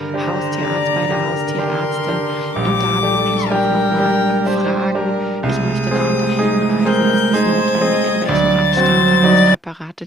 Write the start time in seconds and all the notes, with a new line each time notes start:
Already playing: G2 D3 A#4
0.13 D4 G4 C5 A#5
0.62 D4 G4 D5
1.11 D4 G4 A#4
1.58 D4 G4 C6
2.09 D4 G4
2.55 A#1 G3 G4 D6
3.03 D4 G4 A4
3.49 D4 G4 A#4 G5
3.98 D4 G4
4.46 D4 G4 C5
4.95 D4 G4 A#4
5.43 C2 G#3 G#4 D#6
5.91 C4 G4 G#4
6.39 D#4 G#4
6.86 C4 G#4 A#4 G6
7.33 D#4 G#4 C5 G#6
7.81 C4 G#4 D#5
8.29 D2 F#3 D5 A6
8.76 C4 F#4 C5
9.23 D#4 F#4 D5